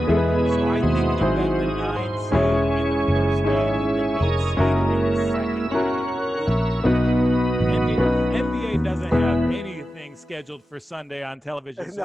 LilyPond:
<<
  \new Staff \with { instrumentName = "Tonewheel organ" } { \time 6/8 \key e \major \tempo 4. = 53 << { dis''8 cis''8 c''4 gis'8 bis'8 | cis''4. e''4 dis''8~ | dis''8 cis''8 e''8 fis''4 e''8 | dis''2 r4 |
<gis b e' b'>8 r2 r8 | } \\ { <gis' b'>4 <fis' dis''>4. r8 | <e' gis'>4. <gis' cis''>4 ais'8~ | ais'4 r8 <ais' cis''>4. | <fis' b'>2 r4 |
r2. | } >> }
  \new Staff \with { instrumentName = "Tonewheel organ" } { \time 6/8 \key e \major <b, gis e'>4. <fis bis e'>8 r4 | <gis cis'>2 <gis cis' e'>8 r8 | <gis ais e'>4. r4. | <fis b dis'>4. <fis b dis'>8 r4 |
r2. | }
  \new Staff \with { instrumentName = "Grand piano" } { \time 6/8 \key e \major <b e' gis' a' b'>4~ <b e' gis' a' b'>16 r16 <e' fis' gis' bis'>4~ <e' fis' gis' bis'>16 r16 | <cis' e' gis' cis''>4~ <cis' e' gis' cis''>16 r16 <cis' dis' e' gis' cis''>4~ <cis' dis' e' gis' cis''>16 r16 | <cis' e' fis' ais'>4~ <cis' e' fis' ais'>16 r16 <cis' e' fis' ais'>4~ <cis' e' fis' ais'>16 r16 | <b dis' fis' b'>4~ <b dis' fis' b'>16 r16 <b cis' dis' fis' b'>4~ <b cis' dis' fis' b'>16 r16 |
<b e' gis' b'>8 r2 r8 | }
  \new Staff \with { instrumentName = "Grand piano" } { \clef bass \time 6/8 \key e \major gis4. gis,4. | e4. r4. | r2. | b,4. r4. |
e,8 r2 r8 | }
  \new Staff \with { instrumentName = "Fingered electric bass" } { \clef bass \time 6/8 \key e \major e,4 dis,8 gis,,4 dis,,8 | e,,4 fis,,8 gis,,4 f,,8 | fis,,4 e,,8 fis,,4 ais,,8 | b,,4 a,,8 b,,4 dis,8 |
e,,8 r2 r8 | }
>>